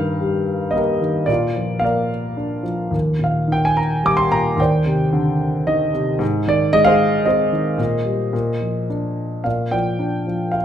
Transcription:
Already playing: G2 D#3 A#4 F5
0.21 G3
0.71 A#3 D#5
0.76 G4 A#4
1.01 D#3
1.26 A#2 D5
1.31 F4 A#4
1.55 F3
1.79 A#3 F5
1.84 A#4 D5
2.37 D4
2.63 F3
2.91 D#2
3.19 A#2
3.24 F5
3.47 D#3
3.52 G5
3.65 G#5
3.77 A#5
4.03 G3 D6
4.17 C6
4.31 A#2 A#5
4.57 D#2 C5 D5 G5
4.85 C3
5.13 D3
5.67 D#3 D#5
5.93 C3
6.19 G#2
6.47 D#3 D5
6.73 G#3 D#5
6.85 G#4 C5 F5
7.25 C4 G#4 C5 D#5
7.52 D#3
7.78 A#2
8.04 G3
8.33 A#2
8.61 F3
8.90 D4
9.44 A#2 D5 F5
9.71 F3 D5 G5
9.99 D4
10.27 F3
10.52 F4 F5

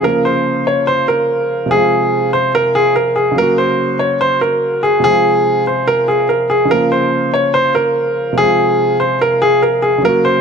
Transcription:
0.00 C#3 F3
0.04 A#3 A#4
0.09 F4
0.25 C5
0.67 C#5
0.87 C5
1.08 A#4
1.66 C3 F3
1.71 G#3 G#4
1.77 F4
2.33 C5
2.55 A#4
2.75 G#4
2.96 A#4
3.16 G#4
3.32 C#3 F#3
3.38 A#3 A#4
3.42 F#4
3.58 C5
3.99 C#5
4.21 C5
4.41 A#4
4.83 G#4
5.00 C3 F3
5.04 G#3 G#4
5.11 F4
5.67 C5
5.87 A#4
6.08 G#4
6.29 A#4
6.50 G#4
6.65 C#3 F3
6.71 A#3 A#4
6.76 F4
6.92 C5
7.34 C#5
7.54 C5
7.75 A#4
8.33 C3 F3
8.38 G#3 G#4
8.44 F4
9.00 C5
9.21 A#4
9.42 G#4
9.62 A#4
9.82 G#4
9.98 C#3 F#3
10.05 A#3 A#4
10.09 F#4
10.25 C5

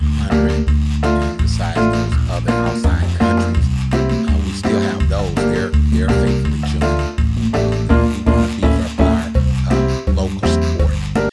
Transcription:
Already playing: D2
0.30 D2 A#3 D4 G4, bombo rim, high conga, high timbale, low timbale, short guiro
0.49 high timbale, short guiro
0.67 D2, bombo low, high conga, high timbale, long guiro
1.03 A3 D4 F4, bombo rim, high conga, high timbale, short guiro
1.22 high timbale, short guiro
1.39 A1, bombo low, high conga, high timbale, long guiro
1.75 A1 A3 D4 F4, bombo rim, high conga, high timbale, short guiro
1.93 high timbale, short guiro
2.12 A#1, bombo low, high conga, high timbale, long guiro
2.48 A#3 D4 F4, bombo rim, high conga, high timbale, short guiro
2.66 high conga, high timbale, short guiro
2.84 F2, bombo low, high conga, high timbale, long guiro
3.02 low timbale
3.20 F2 A#3 D4 F4, bombo rim, high conga, low timbale, short guiro
3.37 low timbale, short guiro
3.55 C2, bombo low, high timbale, long guiro
3.91 C4 E4 G4, bombo rim, high conga, high timbale, short guiro
4.09 high conga, high timbale, short guiro
4.28 G2, bombo low, high conga, high timbale, long guiro
4.63 G2 C4 E4 G4, bombo rim, high conga, high timbale, low timbale, short guiro
4.82 high timbale, short guiro
5.00 G1, bombo low, high conga, high timbale, long guiro
5.19 bombo rim
5.36 A#3 D4 G4, bombo rim, high conga, high timbale, short guiro
5.54 high timbale, short guiro
5.72 D2, bombo low, high conga, high timbale, long guiro
5.92 high conga
6.08 C2 A#3 D4 G4, bombo low, bombo rim, high conga, high timbale, low timbale, short guiro
6.27 high timbale, short guiro
6.45 D2, bombo low, high conga, high timbale, long guiro
6.63 bombo rim
6.81 A3 D4 F4, bombo rim, high conga, high timbale, short guiro
6.99 high timbale, short guiro
7.18 A1, bombo low, high conga, high timbale, long guiro
7.37 high conga
7.53 A1 A3 D4 G4, bombo rim, high conga, high timbale, low timbale, short guiro
7.72 high timbale, short guiro
7.89 A#1 A#3 D4 F4, bombo low, high conga, high timbale, long guiro
8.26 A#1 A#3 D4 F4, bombo low, high conga, high timbale, long guiro
8.63 A1 A3 C#4 E4, bombo low, high conga, high timbale, long guiro
8.98 A1 A3 C#4 E4, bombo low, high conga, high timbale, long guiro
9.34 C2, bombo low, cowbell, high conga, long guiro
9.70 C4 E4 G4, bombo rim, high conga, short guiro
9.88 short guiro
10.07 G2, bombo low, cowbell, high conga, low conga, long guiro
10.43 E2 C4 E4 G4, bombo rim, high conga, low conga, low timbale, short guiro
10.62 short guiro
10.79 G1, bombo low, cowbell, high conga, long guiro
11.15 D4 G4 A#4, bombo rim, high conga, short guiro

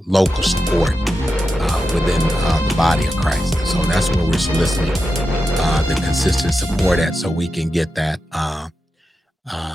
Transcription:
0.26 F1 C3 F3 G#3 F4 C5, kick, closed hi-hat
0.46 F1
0.57 closed hi-hat
0.67 F1, closed hi-hat
0.87 G#1, kick
0.98 G#1
1.07 A#4, snare, clap, closed hi-hat
1.18 C2
1.28 G1, closed hi-hat
1.39 closed hi-hat
1.48 closed hi-hat
1.59 G1
1.69 C5, kick, open hi-hat
1.89 closed hi-hat
2.00 F1
2.20 closed hi-hat
2.30 closed hi-hat
2.50 kick
2.61 G#1
2.71 snare, clap, closed hi-hat
2.82 C2
2.91 G#1, closed hi-hat
3.02 kick, closed hi-hat
3.12 G1, closed hi-hat
3.22 kick
3.32 open hi-hat
3.52 F1 C5, kick, closed hi-hat
3.73 F1
3.84 closed hi-hat
3.93 F1, closed hi-hat
4.14 G#1, kick
4.24 G#1
4.34 D#5, snare, clap, closed hi-hat
4.45 C2
4.54 G1, closed hi-hat
4.65 closed hi-hat
4.75 closed hi-hat
4.86 G1
4.95 F5, kick, open hi-hat
5.16 closed hi-hat
5.27 F1
5.47 closed hi-hat
5.56 closed hi-hat
5.67 snare
5.77 kick
5.88 C2
5.97 snare, clap, closed hi-hat
6.18 closed hi-hat
6.29 kick, closed hi-hat
6.38 closed hi-hat
6.49 kick
6.58 open hi-hat
6.69 G1
6.79 F1 C3 F3 G#3 F4 F5, kick, open hi-hat

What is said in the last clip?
local support uh, within uh, the body of Christ, and so that's where we're soliciting uh, the consistent support at, so we can get that uh,